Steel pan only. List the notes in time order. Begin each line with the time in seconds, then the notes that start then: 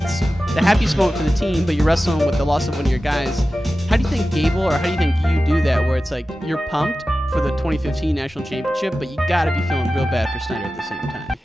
0.05 F5
0.40 D5
4.45 F5
4.53 F5
4.61 F5
4.68 F5
4.76 F5
4.84 F5
4.98 G5
5.24 F5
5.50 D#5
5.74 D#5
6.55 D#5
6.81 D#5
7.07 D5
7.32 C5
8.65 C5
9.18 D#5
9.46 F5
9.70 G5
9.79 G5
9.88 G5
9.96 G5
10.03 G5
10.09 G5
10.25 A5
10.33 A5
10.41 A5
10.46 A5
10.55 A5
10.64 A5
10.79 A5
10.87 A5
10.91 A5
10.99 A5
11.08 A5
11.15 A5
11.30 G5